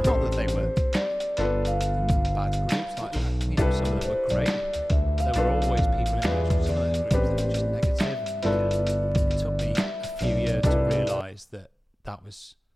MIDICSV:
0, 0, Header, 1, 5, 480
1, 0, Start_track
1, 0, Key_signature, 0, "minor"
1, 0, Tempo, 882353
1, 28, Time_signature, 4, 2, 24, 8
1, 6097, End_track
2, 0, Start_track
2, 0, Title_t, "Vibraphone"
2, 0, Program_c, 0, 11
2, 0, Note_on_c, 0, 72, 84
2, 491, Note_off_c, 0, 72, 0
2, 517, Note_on_c, 0, 74, 94
2, 908, Note_on_c, 0, 77, 98
2, 916, Note_off_c, 0, 74, 0
2, 1690, Note_off_c, 0, 77, 0
2, 2197, Note_on_c, 0, 72, 91
2, 2342, Note_on_c, 0, 74, 94
2, 2349, Note_off_c, 0, 72, 0
2, 2647, Note_off_c, 0, 74, 0
2, 2675, Note_on_c, 0, 76, 105
2, 2826, Note_on_c, 0, 77, 107
2, 2828, Note_off_c, 0, 76, 0
2, 3363, Note_off_c, 0, 77, 0
2, 3369, Note_on_c, 0, 77, 76
2, 3392, Note_off_c, 0, 77, 0
2, 3397, Note_on_c, 0, 76, 97
2, 3634, Note_on_c, 0, 74, 93
2, 3639, Note_off_c, 0, 76, 0
2, 4329, Note_off_c, 0, 74, 0
2, 4354, Note_on_c, 0, 76, 100
2, 4574, Note_off_c, 0, 76, 0
2, 4592, Note_on_c, 0, 74, 104
2, 5320, Note_on_c, 0, 76, 92
2, 5331, Note_off_c, 0, 74, 0
2, 5560, Note_on_c, 0, 74, 88
2, 5561, Note_off_c, 0, 76, 0
2, 5778, Note_off_c, 0, 74, 0
2, 5795, Note_on_c, 0, 74, 97
2, 6097, Note_off_c, 0, 74, 0
2, 6097, End_track
3, 0, Start_track
3, 0, Title_t, "Upright piano"
3, 0, Program_c, 1, 0
3, 0, Control_c, 1, 64, 127
3, 29, Note_on_c, 1, 60, 61
3, 32, Note_on_c, 1, 62, 58
3, 35, Control_c, 1, 64, 0
3, 35, Note_on_c, 1, 67, 57
3, 38, Note_on_c, 1, 69, 59
3, 39, Note_on_c, 1, 72, 72
3, 139, Control_c, 1, 64, 127
3, 742, Note_off_c, 1, 62, 0
3, 745, Note_on_c, 1, 59, 63
3, 748, Note_off_c, 1, 60, 0
3, 750, Note_on_c, 1, 62, 60
3, 751, Note_off_c, 1, 67, 0
3, 751, Note_off_c, 1, 69, 0
3, 753, Note_off_c, 1, 72, 0
3, 754, Note_on_c, 1, 65, 58
3, 755, Control_c, 1, 64, 0
3, 760, Note_on_c, 1, 69, 62
3, 765, Note_on_c, 1, 71, 70
3, 863, Control_c, 1, 64, 127
3, 1924, Note_off_c, 1, 59, 0
3, 1927, Note_off_c, 1, 62, 0
3, 1929, Note_off_c, 1, 65, 0
3, 1932, Note_off_c, 1, 69, 0
3, 1935, Note_off_c, 1, 71, 0
3, 1943, Note_on_c, 1, 62, 77
3, 1949, Note_on_c, 1, 64, 68
3, 1953, Note_on_c, 1, 67, 66
3, 1955, Control_c, 1, 64, 0
3, 1959, Note_on_c, 1, 69, 69
3, 1965, Note_on_c, 1, 71, 84
3, 2045, Control_c, 1, 64, 127
3, 2886, Note_off_c, 1, 62, 0
3, 2889, Note_off_c, 1, 64, 0
3, 2891, Note_off_c, 1, 67, 0
3, 2894, Note_off_c, 1, 69, 0
3, 2897, Note_off_c, 1, 71, 0
3, 2914, Note_on_c, 1, 62, 68
3, 2915, Control_c, 1, 64, 0
3, 2916, Note_on_c, 1, 59, 61
3, 2921, Note_on_c, 1, 65, 62
3, 2923, Note_on_c, 1, 69, 63
3, 2925, Note_on_c, 1, 71, 74
3, 3010, Control_c, 1, 64, 127
3, 3386, Note_off_c, 1, 59, 0
3, 3388, Note_off_c, 1, 62, 0
3, 3390, Note_off_c, 1, 65, 0
3, 3394, Note_off_c, 1, 71, 0
3, 3395, Note_off_c, 1, 69, 0
3, 3395, Control_c, 1, 64, 0
3, 3395, Note_on_c, 1, 59, 66
3, 3396, Note_on_c, 1, 62, 65
3, 3398, Note_on_c, 1, 65, 59
3, 3400, Note_on_c, 1, 67, 48
3, 3402, Note_on_c, 1, 71, 71
3, 3435, Note_on_c, 1, 68, 61
3, 3439, Note_off_c, 1, 67, 0
3, 3488, Control_c, 1, 64, 127
3, 3867, Note_off_c, 1, 59, 0
3, 3872, Note_off_c, 1, 62, 0
3, 3873, Note_off_c, 1, 65, 0
3, 3874, Control_c, 1, 64, 0
3, 3875, Note_off_c, 1, 71, 0
3, 3875, Note_on_c, 1, 59, 62
3, 3878, Note_on_c, 1, 60, 58
3, 3881, Note_on_c, 1, 62, 57
3, 3885, Note_on_c, 1, 67, 62
3, 3885, Note_on_c, 1, 71, 73
3, 3891, Note_off_c, 1, 68, 0
3, 3984, Control_c, 1, 64, 127
3, 4574, Note_off_c, 1, 59, 0
3, 4582, Note_on_c, 1, 59, 67
3, 4588, Note_on_c, 1, 64, 58
3, 4593, Note_off_c, 1, 60, 0
3, 4594, Note_off_c, 1, 62, 0
3, 4594, Note_on_c, 1, 65, 61
3, 4595, Note_off_c, 1, 71, 0
3, 4595, Control_c, 1, 64, 0
3, 4596, Note_off_c, 1, 67, 0
3, 4598, Note_on_c, 1, 69, 61
3, 4603, Note_on_c, 1, 71, 72
3, 4697, Control_c, 1, 64, 127
3, 5763, Note_off_c, 1, 59, 0
3, 5766, Note_off_c, 1, 64, 0
3, 5769, Note_off_c, 1, 65, 0
3, 5771, Note_off_c, 1, 69, 0
3, 5774, Note_off_c, 1, 71, 0
3, 5784, Note_on_c, 1, 62, 65
3, 5791, Note_on_c, 1, 63, 48
3, 5795, Control_c, 1, 64, 0
3, 5796, Note_on_c, 1, 67, 58
3, 5802, Note_on_c, 1, 69, 60
3, 5807, Note_on_c, 1, 71, 71
3, 5825, Note_on_c, 1, 64, 59
3, 5834, Note_off_c, 1, 63, 0
3, 5901, Control_c, 1, 64, 127
3, 6097, Note_off_c, 1, 62, 0
3, 6097, Note_off_c, 1, 64, 0
3, 6097, Note_off_c, 1, 67, 0
3, 6097, Note_off_c, 1, 69, 0
3, 6097, Note_off_c, 1, 71, 0
3, 6097, End_track
4, 0, Start_track
4, 0, Title_t, "Analog synth bass"
4, 0, Program_c, 2, 38
4, 29, Note_on_c, 2, 33, 98
4, 374, Note_off_c, 2, 33, 0
4, 752, Note_on_c, 2, 31, 100
4, 1448, Note_off_c, 2, 31, 0
4, 1713, Note_on_c, 2, 35, 93
4, 1922, Note_off_c, 2, 35, 0
4, 1950, Note_on_c, 2, 36, 112
4, 2160, Note_off_c, 2, 36, 0
4, 2192, Note_on_c, 2, 35, 50
4, 2252, Note_off_c, 2, 35, 0
4, 2344, Note_on_c, 2, 35, 90
4, 2419, Note_off_c, 2, 35, 0
4, 2585, Note_on_c, 2, 38, 51
4, 2619, Note_off_c, 2, 38, 0
4, 2669, Note_on_c, 2, 38, 86
4, 2880, Note_off_c, 2, 38, 0
4, 2912, Note_on_c, 2, 35, 101
4, 3153, Note_on_c, 2, 33, 88
4, 3162, Note_off_c, 2, 35, 0
4, 3362, Note_off_c, 2, 33, 0
4, 3393, Note_on_c, 2, 40, 99
4, 3814, Note_off_c, 2, 40, 0
4, 3870, Note_on_c, 2, 33, 103
4, 4215, Note_off_c, 2, 33, 0
4, 4593, Note_on_c, 2, 31, 96
4, 5289, Note_off_c, 2, 31, 0
4, 5553, Note_on_c, 2, 35, 93
4, 5762, Note_off_c, 2, 35, 0
4, 5789, Note_on_c, 2, 36, 109
4, 6000, Note_off_c, 2, 36, 0
4, 6035, Note_on_c, 2, 35, 46
4, 6094, Note_off_c, 2, 35, 0
4, 6097, End_track
5, 0, Start_track
5, 0, Title_t, "Drums"
5, 23, Note_on_c, 9, 42, 83
5, 26, Note_on_c, 9, 36, 105
5, 27, Note_on_c, 9, 82, 59
5, 77, Note_off_c, 9, 42, 0
5, 81, Note_off_c, 9, 36, 0
5, 81, Note_off_c, 9, 82, 0
5, 173, Note_on_c, 9, 82, 49
5, 176, Note_on_c, 9, 42, 54
5, 227, Note_off_c, 9, 82, 0
5, 231, Note_off_c, 9, 42, 0
5, 262, Note_on_c, 9, 42, 67
5, 268, Note_on_c, 9, 82, 51
5, 317, Note_off_c, 9, 42, 0
5, 323, Note_off_c, 9, 82, 0
5, 415, Note_on_c, 9, 82, 44
5, 419, Note_on_c, 9, 36, 94
5, 419, Note_on_c, 9, 42, 50
5, 469, Note_off_c, 9, 82, 0
5, 473, Note_off_c, 9, 42, 0
5, 474, Note_off_c, 9, 36, 0
5, 505, Note_on_c, 9, 42, 75
5, 512, Note_on_c, 9, 26, 58
5, 512, Note_on_c, 9, 82, 56
5, 516, Note_on_c, 9, 38, 104
5, 559, Note_off_c, 9, 42, 0
5, 566, Note_off_c, 9, 26, 0
5, 566, Note_off_c, 9, 82, 0
5, 571, Note_off_c, 9, 38, 0
5, 654, Note_on_c, 9, 42, 47
5, 658, Note_on_c, 9, 82, 43
5, 709, Note_off_c, 9, 42, 0
5, 712, Note_off_c, 9, 82, 0
5, 745, Note_on_c, 9, 42, 64
5, 758, Note_on_c, 9, 38, 33
5, 799, Note_off_c, 9, 42, 0
5, 812, Note_off_c, 9, 38, 0
5, 897, Note_on_c, 9, 42, 49
5, 905, Note_on_c, 9, 82, 47
5, 952, Note_off_c, 9, 42, 0
5, 960, Note_off_c, 9, 82, 0
5, 982, Note_on_c, 9, 42, 84
5, 989, Note_on_c, 9, 82, 66
5, 1037, Note_off_c, 9, 42, 0
5, 1043, Note_off_c, 9, 82, 0
5, 1135, Note_on_c, 9, 42, 45
5, 1141, Note_on_c, 9, 36, 108
5, 1143, Note_on_c, 9, 82, 48
5, 1189, Note_off_c, 9, 42, 0
5, 1195, Note_off_c, 9, 36, 0
5, 1197, Note_off_c, 9, 82, 0
5, 1223, Note_on_c, 9, 42, 62
5, 1277, Note_off_c, 9, 42, 0
5, 1377, Note_on_c, 9, 42, 50
5, 1378, Note_on_c, 9, 82, 50
5, 1431, Note_off_c, 9, 42, 0
5, 1433, Note_off_c, 9, 82, 0
5, 1463, Note_on_c, 9, 42, 93
5, 1472, Note_on_c, 9, 26, 67
5, 1472, Note_on_c, 9, 82, 66
5, 1480, Note_on_c, 9, 38, 113
5, 1518, Note_off_c, 9, 42, 0
5, 1527, Note_off_c, 9, 26, 0
5, 1527, Note_off_c, 9, 82, 0
5, 1534, Note_off_c, 9, 38, 0
5, 1615, Note_on_c, 9, 42, 49
5, 1616, Note_on_c, 9, 82, 42
5, 1670, Note_off_c, 9, 42, 0
5, 1670, Note_off_c, 9, 82, 0
5, 1702, Note_on_c, 9, 82, 46
5, 1703, Note_on_c, 9, 46, 44
5, 1756, Note_off_c, 9, 82, 0
5, 1758, Note_off_c, 9, 46, 0
5, 1853, Note_on_c, 9, 42, 52
5, 1856, Note_on_c, 9, 82, 51
5, 1908, Note_off_c, 9, 42, 0
5, 1911, Note_off_c, 9, 82, 0
5, 1944, Note_on_c, 9, 42, 84
5, 1947, Note_on_c, 9, 36, 117
5, 1950, Note_on_c, 9, 82, 59
5, 1998, Note_off_c, 9, 42, 0
5, 2002, Note_off_c, 9, 36, 0
5, 2005, Note_off_c, 9, 82, 0
5, 2094, Note_on_c, 9, 82, 49
5, 2096, Note_on_c, 9, 42, 53
5, 2148, Note_off_c, 9, 82, 0
5, 2150, Note_off_c, 9, 42, 0
5, 2183, Note_on_c, 9, 42, 68
5, 2187, Note_on_c, 9, 82, 57
5, 2238, Note_off_c, 9, 42, 0
5, 2241, Note_off_c, 9, 82, 0
5, 2333, Note_on_c, 9, 82, 42
5, 2341, Note_on_c, 9, 42, 50
5, 2387, Note_off_c, 9, 82, 0
5, 2395, Note_off_c, 9, 42, 0
5, 2426, Note_on_c, 9, 42, 78
5, 2427, Note_on_c, 9, 26, 57
5, 2427, Note_on_c, 9, 82, 57
5, 2437, Note_on_c, 9, 38, 109
5, 2480, Note_off_c, 9, 42, 0
5, 2481, Note_off_c, 9, 26, 0
5, 2481, Note_off_c, 9, 82, 0
5, 2491, Note_off_c, 9, 38, 0
5, 2576, Note_on_c, 9, 42, 46
5, 2578, Note_on_c, 9, 82, 46
5, 2630, Note_off_c, 9, 42, 0
5, 2632, Note_off_c, 9, 82, 0
5, 2664, Note_on_c, 9, 42, 64
5, 2667, Note_on_c, 9, 36, 91
5, 2718, Note_off_c, 9, 42, 0
5, 2721, Note_off_c, 9, 36, 0
5, 2817, Note_on_c, 9, 42, 47
5, 2827, Note_on_c, 9, 82, 49
5, 2872, Note_off_c, 9, 42, 0
5, 2881, Note_off_c, 9, 82, 0
5, 2903, Note_on_c, 9, 42, 89
5, 2912, Note_on_c, 9, 82, 67
5, 2957, Note_off_c, 9, 42, 0
5, 2966, Note_off_c, 9, 82, 0
5, 3056, Note_on_c, 9, 42, 45
5, 3065, Note_on_c, 9, 82, 46
5, 3111, Note_off_c, 9, 42, 0
5, 3119, Note_off_c, 9, 82, 0
5, 3141, Note_on_c, 9, 42, 62
5, 3150, Note_on_c, 9, 36, 83
5, 3195, Note_off_c, 9, 42, 0
5, 3204, Note_off_c, 9, 36, 0
5, 3296, Note_on_c, 9, 42, 51
5, 3299, Note_on_c, 9, 82, 52
5, 3350, Note_off_c, 9, 42, 0
5, 3353, Note_off_c, 9, 82, 0
5, 3384, Note_on_c, 9, 42, 95
5, 3390, Note_on_c, 9, 26, 64
5, 3390, Note_on_c, 9, 82, 65
5, 3400, Note_on_c, 9, 38, 115
5, 3438, Note_off_c, 9, 42, 0
5, 3444, Note_off_c, 9, 26, 0
5, 3444, Note_off_c, 9, 82, 0
5, 3454, Note_off_c, 9, 38, 0
5, 3537, Note_on_c, 9, 42, 46
5, 3538, Note_on_c, 9, 36, 91
5, 3538, Note_on_c, 9, 82, 44
5, 3592, Note_off_c, 9, 42, 0
5, 3593, Note_off_c, 9, 36, 0
5, 3593, Note_off_c, 9, 82, 0
5, 3624, Note_on_c, 9, 46, 45
5, 3627, Note_on_c, 9, 82, 45
5, 3678, Note_off_c, 9, 46, 0
5, 3681, Note_off_c, 9, 82, 0
5, 3775, Note_on_c, 9, 42, 51
5, 3778, Note_on_c, 9, 82, 50
5, 3829, Note_off_c, 9, 42, 0
5, 3833, Note_off_c, 9, 82, 0
5, 3866, Note_on_c, 9, 42, 81
5, 3868, Note_on_c, 9, 36, 107
5, 3869, Note_on_c, 9, 82, 59
5, 3920, Note_off_c, 9, 42, 0
5, 3922, Note_off_c, 9, 36, 0
5, 3924, Note_off_c, 9, 82, 0
5, 4014, Note_on_c, 9, 82, 50
5, 4015, Note_on_c, 9, 42, 56
5, 4069, Note_off_c, 9, 82, 0
5, 4070, Note_off_c, 9, 42, 0
5, 4103, Note_on_c, 9, 42, 72
5, 4108, Note_on_c, 9, 82, 53
5, 4157, Note_off_c, 9, 42, 0
5, 4162, Note_off_c, 9, 82, 0
5, 4258, Note_on_c, 9, 42, 49
5, 4258, Note_on_c, 9, 82, 43
5, 4259, Note_on_c, 9, 36, 94
5, 4312, Note_off_c, 9, 42, 0
5, 4312, Note_off_c, 9, 82, 0
5, 4314, Note_off_c, 9, 36, 0
5, 4344, Note_on_c, 9, 42, 76
5, 4352, Note_on_c, 9, 26, 58
5, 4352, Note_on_c, 9, 82, 58
5, 4355, Note_on_c, 9, 38, 107
5, 4398, Note_off_c, 9, 42, 0
5, 4406, Note_off_c, 9, 26, 0
5, 4406, Note_off_c, 9, 82, 0
5, 4410, Note_off_c, 9, 38, 0
5, 4495, Note_on_c, 9, 42, 47
5, 4502, Note_on_c, 9, 82, 46
5, 4549, Note_off_c, 9, 42, 0
5, 4557, Note_off_c, 9, 82, 0
5, 4583, Note_on_c, 9, 42, 65
5, 4596, Note_on_c, 9, 38, 32
5, 4638, Note_off_c, 9, 42, 0
5, 4650, Note_off_c, 9, 38, 0
5, 4738, Note_on_c, 9, 42, 47
5, 4749, Note_on_c, 9, 82, 47
5, 4792, Note_off_c, 9, 42, 0
5, 4804, Note_off_c, 9, 82, 0
5, 4823, Note_on_c, 9, 42, 82
5, 4837, Note_on_c, 9, 82, 65
5, 4877, Note_off_c, 9, 42, 0
5, 4891, Note_off_c, 9, 82, 0
5, 4976, Note_on_c, 9, 42, 43
5, 4981, Note_on_c, 9, 36, 109
5, 4991, Note_on_c, 9, 82, 45
5, 5031, Note_off_c, 9, 42, 0
5, 5035, Note_off_c, 9, 36, 0
5, 5046, Note_off_c, 9, 82, 0
5, 5063, Note_on_c, 9, 42, 61
5, 5118, Note_off_c, 9, 42, 0
5, 5217, Note_on_c, 9, 42, 52
5, 5226, Note_on_c, 9, 82, 48
5, 5272, Note_off_c, 9, 42, 0
5, 5281, Note_off_c, 9, 82, 0
5, 5305, Note_on_c, 9, 42, 88
5, 5315, Note_on_c, 9, 26, 67
5, 5315, Note_on_c, 9, 82, 62
5, 5321, Note_on_c, 9, 38, 120
5, 5359, Note_off_c, 9, 42, 0
5, 5370, Note_off_c, 9, 26, 0
5, 5370, Note_off_c, 9, 82, 0
5, 5375, Note_off_c, 9, 38, 0
5, 5459, Note_on_c, 9, 42, 48
5, 5463, Note_on_c, 9, 82, 43
5, 5513, Note_off_c, 9, 42, 0
5, 5517, Note_off_c, 9, 82, 0
5, 5544, Note_on_c, 9, 46, 43
5, 5551, Note_on_c, 9, 82, 45
5, 5598, Note_off_c, 9, 46, 0
5, 5606, Note_off_c, 9, 82, 0
5, 5693, Note_on_c, 9, 42, 50
5, 5704, Note_on_c, 9, 82, 50
5, 5748, Note_off_c, 9, 42, 0
5, 5758, Note_off_c, 9, 82, 0
5, 5784, Note_on_c, 9, 42, 81
5, 5787, Note_on_c, 9, 36, 121
5, 5792, Note_on_c, 9, 82, 59
5, 5839, Note_off_c, 9, 42, 0
5, 5841, Note_off_c, 9, 36, 0
5, 5847, Note_off_c, 9, 82, 0
5, 5934, Note_on_c, 9, 42, 55
5, 5939, Note_on_c, 9, 82, 48
5, 5989, Note_off_c, 9, 42, 0
5, 5993, Note_off_c, 9, 82, 0
5, 6022, Note_on_c, 9, 42, 69
5, 6034, Note_on_c, 9, 82, 54
5, 6077, Note_off_c, 9, 42, 0
5, 6088, Note_off_c, 9, 82, 0
5, 6097, End_track
0, 0, End_of_file